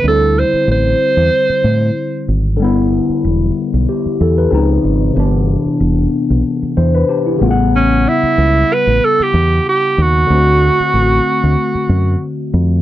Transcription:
X:1
M:4/4
L:1/16
Q:"Swing 16ths" 1/4=94
K:Dmix
V:1 name="Alto saxophone"
A2 c2 c8- c2 z2 | z16 | z16 | ^C2 E4 B2 A G3 G2 F2- |
F12 z4 |]
V:2 name="Tine electric piano"
z16 | z8 G2 A B2 z3 | z8 z2 c B G E2 z | z16 |
z16 |]
V:3 name="Tine electric piano"
[D,G,CE]16 | [D,G,B,E]12 [^C,^E,^B,^D]4 | [C,E,B,D]12- [C,E,B,D]2 [^C,G,B,=F^f]2- | [^C,G,B,=F^f]12- [C,G,B,=F^f]2 z2 |
[D,A,CF]16 |]
V:4 name="Fingered electric bass" clef=bass
D,,3 z A,,,2 z E,, z2 A,,2 z2 _A,,,2 | G,,,3 z E,,,2 z B,,, z2 E,,2 ^C,,2 ^G,,,2 | G,,,3 z E,,,2 z B,,, z2 E,,2 z2 A,,,2- | A,,,3 z ^C,,2 z A,,, z2 E,,2 z2 _E,,2 |
D,,3 z A,,,2 z D,, z2 F,,2 z2 =F,,2 |]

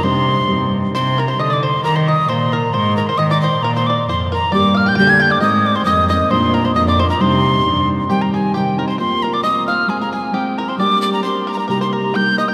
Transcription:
X:1
M:2/4
L:1/16
Q:"Swing" 1/4=134
K:Cm
V:1 name="Tin whistle"
c'6 z2 | c'2 b c' e' d' c'2 | b c' e'2 c'2 b2 | c'2 b c' e' d' c'2 |
b c' d'2 c'2 b2 | d'2 f' g' g' a' g' d' | e'2 d' c' e'2 e'2 | c'2 b c' e' d' c' b |
c'6 z2 | g b a2 g2 b c' | c'2 b d' e'2 f'2 | a b a2 g2 b c' |
d'2 d' b c'2 b/2 b/2 b | b c' b2 g'2 e' g' |]
V:2 name="Five-string banjo"
c6 z2 | c2 B c e d c2 | B c e2 c2 B2 | c2 B c e d c2 |
B c d2 c2 B2 | d2 f g g a g d | e3 c e2 e2 | c2 B c e d c B |
c6 z2 | G B A2 G2 B c | c2 B d e2 f2 | A B A2 G2 B c |
d2 d2 c2 B B | B c B2 g2 e g |]
V:3 name="Flute"
c6 z2 | c2 B c e d c2 | B c e2 c2 B2 | c2 B2 e d c2 |
B c d2 c2 B2 | d2 f g g2 g d | e2 d c e2 e2 | c3 c e d c B |
c6 z2 | z8 | z8 | z8 |
z8 | z8 |]
V:4 name="Steel-string acoustic guitar"
[C,G,CDE]4 [G,CDE]4 | z8 | z8 | z8 |
z8 | [G,B,DG]4 [G,B,DG]4 | [A,CEB]4 [A,CEB]2 [CEB]2 | [B,DFB]4 [B,DFB]2 [DFB]2 |
[C,G,CDE]4 [G,CDE]4 | [C,E,G,CE]4 [E,G,CE]2 [G,CE]2 | [B,CFB]4 [B,CFB]4 | [A,CFA]4 [A,CFA]4 |
[G,B,DG]4 [G,B,DG]4 | [C,G,B,EG]4 [G,B,EG]4 |]
V:5 name="Cello" clef=bass
C,4 G,,4 | C,4 D,4 | E,4 B,,4 | A,,4 E,4 |
B,,4 F,,4 | G,,4 D,4 | A,,4 F,,4 | B,,4 F,,4 |
C,4 G,,4 | z8 | z8 | z8 |
z8 | z8 |]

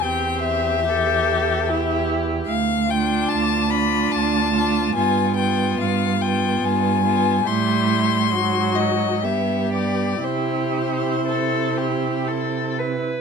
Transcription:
X:1
M:3/4
L:1/16
Q:1/4=71
K:C
V:1 name="Violin"
g2 e8 z2 | f2 g2 a2 b2 a4 | _a2 g2 f2 g2 a4 | c'6 _e2 =e2 d2 |
c8- c2 z2 |]
V:2 name="Violin"
G4 A4 G4 | z2 F4 F4 F2 | F2 F4 F4 F2 | E4 _G4 =G4 |
G4 A2 G2 A2 B2 |]
V:3 name="Viola"
C4 G4 E4 | z2 D4 D4 D2 | B,2 B,4 B,4 B,2 | G,4 _G,4 B,4 |
E8- E3 z |]
V:4 name="Cello" clef=bass
E,,12 | D,,4 D,,4 D,,4 | G,,4 G,,4 G,,4 | A,,4 _A,,4 G,,4 |
C,8- C,3 z |]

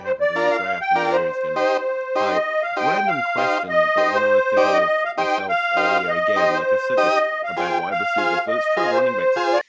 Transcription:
X:1
M:4/4
L:1/8
Q:1/4=200
K:Cm
V:1 name="Accordion"
c d2 f2 g2 c- | c6- c e- | e f g2 f4 | e3 c4 e- |
e f g2 f4 | e3 c4 e- | e f g2 f4 | e3 c4 d |]
V:2 name="Transistor combo organ"
z2 [DFB] z3 [DFB] z | z2 [EGc] z3 [EGc] z | z2 [EGc] z3 [EGc] z | z2 [EGc] z3 [EGd] z |
z2 [EGc] z3 [EGc] z | z2 [EGc] z3 [EGe] z | z2 [FAc] z3 [FAc] z | z2 [FAc] z3 [FAc] z |]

